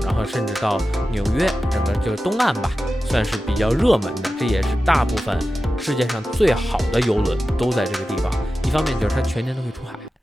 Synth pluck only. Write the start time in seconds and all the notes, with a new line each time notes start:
0.33 C5
0.48 C5
0.79 A4
0.94 A4
2.87 C5
3.10 A4
3.56 E4
4.26 D4
4.95 B3
5.09 B3
5.18 B3
5.41 D4
5.55 D4
6.56 A#4
6.79 G4
7.25 G4
7.72 C5
7.86 C5
8.18 A4
8.32 A4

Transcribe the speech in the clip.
然后甚至到纽约，整个就是东岸吧，算是比较热门的。这也是大部分世界上最好的游轮都在这个地方。一方面就是它全年都可以出海，